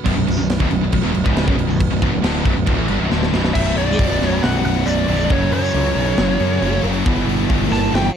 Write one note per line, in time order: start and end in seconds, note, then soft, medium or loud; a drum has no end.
0.00 3.52 D3 medium
0.00 3.51 B3 medium
0.00 3.52 F#4 medium
0.00 3.52 B4 medium
0.06 0.16 B0 medium
0.06 0.16 B1 medium
0.06 0.16 F#2 loud
0.06 kick loud
0.06 crash medium
0.17 0.27 B0 medium
0.17 0.27 B1 medium
0.17 0.27 F#2 medium
0.27 0.37 B0 medium
0.27 0.37 B1 medium
0.27 0.38 F#2 medium
0.27 crash medium
0.38 0.58 B0 medium
0.38 0.56 B1 medium
0.38 0.56 F#2 medium
0.50 snare loud
0.50 crash medium
0.60 0.70 D1 loud
0.60 0.70 D2 medium
0.60 0.71 A2 loud
0.60 kick loud
0.71 0.81 B0 medium
0.71 0.82 B1 medium
0.71 0.82 F#2 medium
0.71 crash medium
0.82 0.92 B0 medium
0.82 0.93 B1 medium
0.82 0.93 F#2 medium
0.92 1.03 B0 medium
0.92 1.04 B1 medium
0.92 1.04 F#2 medium
0.92 kick medium
0.92 crash medium
1.04 1.14 E1 loud
1.04 1.14 E2 loud
1.04 1.14 B2 loud
1.14 1.25 B0 medium
1.14 1.24 B1 medium
1.14 1.25 F#2 medium
1.14 crash medium
1.24 1.46 C#1 medium
1.24 1.46 C#2 medium
1.24 1.47 G#2 medium
1.24 1.47 C#3 loud
1.24 kick loud
1.36 snare loud
1.36 crash medium
1.47 1.58 F#1 loud
1.47 1.56 F#2 medium
1.47 1.57 C#3 loud
1.47 kick loud
1.58 1.69 B0 medium
1.58 1.66 B1 medium
1.58 1.67 F#2 medium
1.58 crash medium
1.68 1.90 B0 medium
1.68 1.86 B1 medium
1.68 1.86 F#2 medium
1.80 kick loud
1.80 crash medium
1.91 2.01 B0 medium
1.91 2.01 B1 medium
1.91 2.01 F#2 medium
2.02 2.12 B0 medium
2.02 2.11 B1 loud
2.02 2.12 F#2 loud
2.02 kick loud
2.02 crash medium
2.12 2.22 B0 medium
2.12 2.23 B1 medium
2.12 2.23 F#2 medium
2.22 2.43 D1 loud
2.22 2.44 D2 medium
2.22 2.45 A2 medium
2.22 2.45 D3 loud
2.22 snare loud
2.22 crash medium
2.45 2.55 B0 loud
2.45 2.55 B1 medium
2.45 2.55 F#2 medium
2.45 kick loud
2.45 crash medium
2.56 2.67 B0 medium
2.56 2.67 B1 medium
2.56 2.67 F#2 medium
2.66 2.77 D1 loud
2.66 2.77 D2 loud
2.66 2.76 A2 loud
2.66 kick loud
2.66 crash medium
2.77 2.89 A1 medium
2.77 2.88 A2 medium
2.77 2.88 E3 loud
2.88 3.00 G1 medium
2.88 2.99 G2 medium
2.88 3.00 D3 loud
2.88 crash medium
2.99 3.11 B0 medium
2.99 3.10 B1 medium
2.99 3.11 F#2 loud
3.11 3.32 D1 medium
3.11 3.31 D2 loud
3.11 3.32 A2 medium
3.11 3.32 D3 loud
3.11 snare medium
3.23 snare medium
3.32 3.53 B0 loud
3.32 3.54 B1 medium
3.32 3.54 F#2 medium
3.32 3.54 B2 loud
3.32 snare loud
3.45 snare medium
3.54 3.73 B0 loud
3.54 3.62 B1 medium
3.54 3.63 F#2 loud
3.54 3.97 B2 loud
3.54 3.75 E5 loud
3.54 kick loud
3.54 crash loud
3.63 3.69 B1 medium
3.63 3.71 F#2 medium
3.70 3.77 B1 medium
3.70 3.78 F#2 medium
3.76 3.94 B0 medium
3.76 3.86 B1 medium
3.76 3.85 F#2 medium
3.76 4.26 D5 loud
3.76 open hi-hat medium
3.86 3.93 B1 medium
3.86 3.93 F#2 medium
3.93 4.01 B1 medium
3.93 4.01 F#2 medium
3.99 4.17 B0 medium
3.99 4.08 B1 medium
3.99 4.08 F#2 medium
3.99 4.21 B2 medium
3.99 kick loud
3.99 open hi-hat loud
4.08 4.15 B1 medium
4.08 4.16 F#2 medium
4.16 4.22 B1 medium
4.16 4.24 F#2 medium
4.21 4.39 B0 loud
4.21 4.30 B1 medium
4.21 4.31 F#2 medium
4.21 4.42 B2 medium
4.21 snare soft
4.21 open hi-hat medium
4.26 4.45 C#5 loud
4.31 4.38 B1 medium
4.31 4.39 F#2 medium
4.39 4.61 B0 loud
4.39 4.45 B1 medium
4.39 4.46 F#2 medium
4.39 4.64 F#5 loud
4.39 open hi-hat medium
4.44 4.53 B1 medium
4.44 4.54 F#2 medium
4.44 4.86 B2 loud
4.44 snare loud
4.53 4.61 B1 medium
4.53 4.62 F#2 medium
4.61 4.82 B0 medium
4.61 4.69 B1 medium
4.61 4.68 F#2 medium
4.61 open hi-hat medium
4.66 4.77 B1 medium
4.66 4.76 F#2 medium
4.66 4.88 F#5 loud
4.77 4.83 B1 medium
4.77 4.84 F#2 medium
4.83 5.04 B0 medium
4.83 4.91 B1 medium
4.83 4.92 F#2 medium
4.83 5.07 B2 loud
4.83 5.31 D5 medium
4.83 open hi-hat medium
4.92 4.99 B1 medium
4.92 5.00 F#2 medium
5.00 5.06 B1 medium
5.00 5.07 F#2 medium
5.07 5.26 B0 loud
5.07 5.14 B1 medium
5.07 5.15 F#2 medium
5.07 5.29 B2 medium
5.07 open hi-hat medium
5.15 5.23 B1 medium
5.15 5.23 F#2 medium
5.23 5.31 B1 medium
5.23 5.31 F#2 medium
5.29 5.48 F#1 medium
5.29 5.38 F#2 medium
5.29 5.38 C#3 medium
5.29 5.73 F#3 loud
5.29 5.52 C#5 medium
5.29 kick loud
5.29 open hi-hat medium
5.38 5.46 F#2 medium
5.38 5.45 C#3 medium
5.46 5.54 F#2 medium
5.46 5.53 C#3 medium
5.51 5.70 F#2 medium
5.51 5.62 F#2 medium
5.51 5.61 C#3 medium
5.51 6.80 C#5 medium
5.51 open hi-hat medium
5.62 5.69 F#2 medium
5.62 5.69 C#3 medium
5.69 5.76 F#2 medium
5.69 5.77 C#3 medium
5.74 5.92 C#2 loud
5.74 5.84 F#2 medium
5.74 5.84 C#3 medium
5.74 5.96 F#3 loud
5.74 open hi-hat medium
5.85 5.92 F#2 medium
5.85 5.91 C#3 medium
5.91 5.99 F#2 medium
5.91 5.99 C#3 medium
5.95 6.13 B1 medium
5.95 6.07 F#2 medium
5.95 6.18 F#3 medium
5.95 open hi-hat medium
6.00 6.07 C#3 medium
6.08 6.15 F#2 medium
6.08 6.15 C#3 medium
6.15 6.36 F#1 loud
6.15 6.23 F#2 medium
6.15 6.23 C#3 medium
6.15 6.61 F#3 loud
6.15 snare loud
6.15 open hi-hat medium
6.23 6.29 F#2 medium
6.23 6.29 C#3 medium
6.29 6.37 F#2 medium
6.29 6.37 C#3 medium
6.38 6.45 F#2 medium
6.38 6.58 F#2 loud
6.38 6.45 C#3 medium
6.38 open hi-hat medium
6.46 6.53 F#2 medium
6.46 6.52 C#3 medium
6.52 6.60 F#2 medium
6.52 6.60 C#3 medium
6.60 6.79 F#1 loud
6.60 6.68 F#2 medium
6.60 6.66 C#3 medium
6.60 6.84 F#3 loud
6.60 open hi-hat medium
6.67 6.75 F#2 medium
6.67 6.74 C#3 medium
6.75 6.82 F#2 medium
6.75 6.82 C#3 medium
6.82 7.01 F#1 loud
6.82 6.90 F#2 medium
6.82 6.90 C#3 medium
6.82 7.05 F#3 medium
6.82 open hi-hat medium
6.90 6.99 F#2 medium
6.90 6.98 C#3 medium
6.98 7.05 F#2 medium
6.98 7.05 C#3 medium
7.05 7.24 G1 medium
7.05 7.13 E2 medium
7.05 7.13 B2 medium
7.05 7.49 E3 loud
7.05 kick loud
7.05 open hi-hat medium
7.13 7.20 E2 medium
7.13 7.20 B2 medium
7.21 7.28 E2 medium
7.21 7.28 B2 medium
7.27 7.45 G1 medium
7.27 7.35 E2 medium
7.27 7.36 B2 medium
7.27 open hi-hat medium
7.36 7.42 E2 medium
7.36 7.43 B2 medium
7.43 7.50 E2 medium
7.43 7.51 B2 medium
7.50 7.68 G1 medium
7.50 7.58 E2 medium
7.50 7.59 B2 medium
7.50 7.71 E3 medium
7.50 kick loud
7.50 open hi-hat medium
7.58 7.66 E2 medium
7.58 7.66 B2 medium
7.66 7.74 E2 medium
7.66 7.73 B2 medium
7.70 7.89 G1 loud
7.70 7.91 E2 medium
7.70 7.81 B2 medium
7.70 7.92 E3 loud
7.70 7.94 A5 loud
7.70 snare soft
7.70 open hi-hat medium
7.75 7.80 E2 medium
7.81 7.87 E2 medium
7.81 7.89 B2 medium
7.88 7.95 E2 medium
7.88 7.95 B2 medium
7.92 8.11 G1 medium
7.92 8.14 E2 loud
7.92 8.03 B2 medium
7.92 8.14 E3 loud
7.92 8.14 G5 medium
7.92 snare loud
7.92 open hi-hat medium
7.97 8.03 E2 medium
8.04 8.11 E2 medium
8.04 8.12 B2 medium